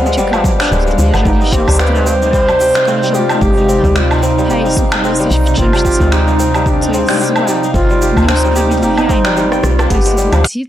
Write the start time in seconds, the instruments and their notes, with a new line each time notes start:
Already playing: fm bass D2, kora F3 G3 B3, ambient pad G4 B4 F5
0.06 kora G#3, shaker
0.18 fm bass G1, kora G3, shaker
0.33 kora F3, low woodblock, shaker
0.44 kora G4, kick, shaker
0.60 kora D4, finger snap, shaker
0.72 fm bass D1, kora G#3, shaker
0.87 kora G#3, shaker
0.99 fm bass D2, kora F3, shaker
1.14 fm bass G1, kora B3, low woodblock, shaker
1.25 fm bass G1, ambient pad C3 D#4, bansuri D#4, kora G4, kick, shaker
1.41 kora D#4, shaker
1.52 kora C4, bansuri G4, kick, shaker
1.68 fm bass D2, kora G3, kick, low woodblock, shaker
1.79 kora G4, bansuri B4, finger snap, shaker
1.95 kora D#4, shaker
2.07 kora G4, bansuri C5, shaker
2.22 kora D#4, shaker
2.33 kora C4, kick, shaker
2.49 kora G3, low woodblock, shaker
2.61 kora G4, shaker
2.75 kora D#4, finger snap, shaker
2.88 kora C4, shaker
3.03 kora G3, shaker
3.14 bansuri G4, kora G4, shaker
3.19 bansuri F4
3.29 kora D#4, low woodblock, shaker
3.41 fm bass G1, kora G4, bansuri G4, kick, shaker
3.57 kora D#4, shaker
3.68 kora C4, shaker
3.84 fm bass D2, kora G3, kick, shaker
3.96 bansuri F4 G4, kora G4, finger snap, shaker
4.11 kora D#4, low woodblock, shaker
4.23 kora C4, bansuri D#4, shaker
4.38 kora G3, shaker
4.50 fm bass G1, kora G4, shaker
4.65 kora D#4, shaker
4.77 kora G4, kick, shaker
4.92 kora D#4, finger snap, low woodblock, shaker
5.04 kora C4, shaker
5.20 kora G3, shaker
5.31 fm bass B1, bansuri D#4, kora G4, shaker
5.46 kora D#4, shaker
5.58 fm bass G1, kora C4, bansuri F4, kick, shaker
5.73 kora G3, low woodblock, shaker
5.85 kora G4, kick, shaker
6.00 fm bass D2, kora D#4, kick, shaker
6.12 bansuri D#4, kora G4, finger snap, shaker
6.28 kora D#4, shaker
6.39 kora C4, shaker
6.54 kora G3, low woodblock, shaker
6.66 bansuri D#4, kora G4, kick, shaker
6.70 bansuri D4
6.82 kora D#4, shaker
6.94 kora C4, shaker
7.09 kora G3, finger snap, shaker
7.21 kora G4, shaker
7.36 kora D#4, low woodblock, shaker
7.47 bansuri D#4, kora G4, shaker
7.63 kora D#4, shaker
7.73 fm bass G1, kora C4, bansuri F4, kick, shaker
7.90 kora G3, shaker
8.02 kora G4, shaker
8.17 fm bass D2, kora D#4, kick, low woodblock, shaker
8.27 kora C4, bansuri D4, finger snap, shaker
8.38 bansuri D#4
8.44 kora G3, shaker
8.56 kora G4, shaker
8.71 kora D#4, shaker
8.81 fm bass G1, bansuri D#4 F4, kora G4, shaker
8.98 kora D#4, low woodblock, shaker
9.09 kora C4, kick, shaker
9.25 kora G3, finger snap, shaker
9.37 kora G3, shaker
9.52 kora G5, cross-stick, shaker
9.63 fm bass B1, kora G3, bansuri F4, cross-stick, shaker
9.79 kora G4, cross-stick, low woodblock, shaker
9.90 fm bass G1, kora B3, ambient pad D4 G4 B4, bansuri G#4, kick, closed hi-hat, shaker
9.94 bansuri G4
10.06 kora G#3, closed hi-hat, shaker
10.18 kora G3, shaker
10.33 fm bass D2, kora F3, closed hi-hat, low woodblock, shaker
10.44 kora B3, finger snap, kick, closed hi-hat